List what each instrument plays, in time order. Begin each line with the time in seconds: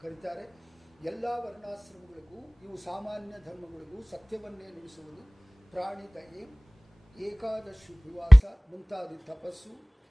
0.11 picked electric bass A1
0.50 picked electric bass E2
1.01 picked electric bass E2
1.65 picked electric bass E2
2.16 picked electric bass E1
2.56 picked electric bass B1
3.07 picked electric bass B1
3.70 picked electric bass E1
4.22 picked electric bass C2
4.61 picked electric bass G2
5.13 picked electric bass G2
5.75 picked electric bass G2
6.28 picked electric bass D2
6.66 picked electric bass A1
7.18 picked electric bass A1
7.56 picked electric bass F1
7.82 picked electric bass G1
8.07 picked electric bass A1
8.32 kick, cross-stick